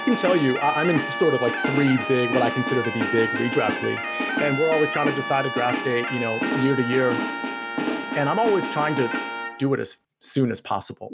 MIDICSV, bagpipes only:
0, 0, Header, 1, 2, 480
1, 0, Start_track
1, 0, Key_signature, -2, "major"
1, 0, Tempo, 681818
1, 674, Time_signature, 4, 2, 24, 8
1, 7074, End_track
2, 0, Start_track
2, 0, Title_t, "Bagpipes"
2, 0, Program_c, 0, 109
2, 0, Note_on_c, 0, 46, 89
2, 0, Note_on_c, 0, 74, 97
2, 177, Note_off_c, 0, 74, 0
2, 177, Note_on_c, 0, 77, 87
2, 200, Note_off_c, 0, 77, 0
2, 200, Note_on_c, 0, 74, 87
2, 393, Note_off_c, 0, 74, 0
2, 393, Note_on_c, 0, 77, 68
2, 433, Note_off_c, 0, 77, 0
2, 433, Note_on_c, 0, 75, 106
2, 597, Note_off_c, 0, 75, 0
2, 597, Note_on_c, 0, 77, 81
2, 628, Note_off_c, 0, 77, 0
2, 628, Note_on_c, 0, 75, 81
2, 683, Note_off_c, 0, 75, 0
2, 683, Note_on_c, 0, 74, 87
2, 1083, Note_on_c, 0, 81, 77
2, 1084, Note_off_c, 0, 74, 0
2, 1107, Note_off_c, 0, 81, 0
2, 1107, Note_on_c, 0, 79, 77
2, 1155, Note_off_c, 0, 79, 0
2, 1155, Note_on_c, 0, 77, 114
2, 1317, Note_off_c, 0, 77, 0
2, 1317, Note_on_c, 0, 79, 74
2, 1342, Note_off_c, 0, 79, 0
2, 1342, Note_on_c, 0, 77, 74
2, 1393, Note_off_c, 0, 77, 0
2, 1393, Note_on_c, 0, 75, 100
2, 1641, Note_off_c, 0, 75, 0
2, 1641, Note_on_c, 0, 74, 99
2, 2004, Note_off_c, 0, 74, 0
2, 2004, Note_on_c, 0, 72, 81
2, 2118, Note_off_c, 0, 72, 0
2, 2118, Note_on_c, 0, 70, 80
2, 2366, Note_off_c, 0, 70, 0
2, 2366, Note_on_c, 0, 72, 86
2, 2606, Note_off_c, 0, 72, 0
2, 2606, Note_on_c, 0, 74, 98
2, 2649, Note_off_c, 0, 74, 0
2, 2649, Note_on_c, 0, 72, 76
2, 2702, Note_off_c, 0, 72, 0
2, 2702, Note_on_c, 0, 74, 89
2, 2796, Note_off_c, 0, 74, 0
2, 2796, Note_on_c, 0, 77, 70
2, 2844, Note_off_c, 0, 77, 0
2, 2844, Note_on_c, 0, 75, 95
2, 3021, Note_off_c, 0, 75, 0
2, 3021, Note_on_c, 0, 79, 78
2, 3090, Note_off_c, 0, 79, 0
2, 3090, Note_on_c, 0, 77, 107
2, 3323, Note_off_c, 0, 77, 0
2, 3323, Note_on_c, 0, 75, 105
2, 3478, Note_off_c, 0, 75, 0
2, 3478, Note_on_c, 0, 77, 83
2, 3503, Note_off_c, 0, 77, 0
2, 3503, Note_on_c, 0, 75, 83
2, 3562, Note_off_c, 0, 75, 0
2, 3562, Note_on_c, 0, 74, 105
2, 4009, Note_off_c, 0, 74, 0
2, 4009, Note_on_c, 0, 77, 78
2, 4039, Note_off_c, 0, 77, 0
2, 4039, Note_on_c, 0, 74, 78
2, 4252, Note_off_c, 0, 74, 0
2, 4252, Note_on_c, 0, 77, 94
2, 4278, Note_off_c, 0, 77, 0
2, 4278, Note_on_c, 0, 72, 94
2, 4526, Note_off_c, 0, 72, 0
2, 4526, Note_on_c, 0, 70, 79
2, 6416, Note_off_c, 0, 70, 0
2, 6416, Note_on_c, 0, 72, 85
2, 6440, Note_off_c, 0, 72, 0
2, 6440, Note_on_c, 0, 70, 85
2, 6660, Note_off_c, 0, 46, 0
2, 6660, Note_off_c, 0, 70, 0
2, 7074, End_track
0, 0, End_of_file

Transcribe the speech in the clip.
can tell you I, am in sort of like three big, what I consider to be big redraft leagues, and we're always trying to decide a draft date, you know, year to year, and I'm always trying to do it as soon as possible.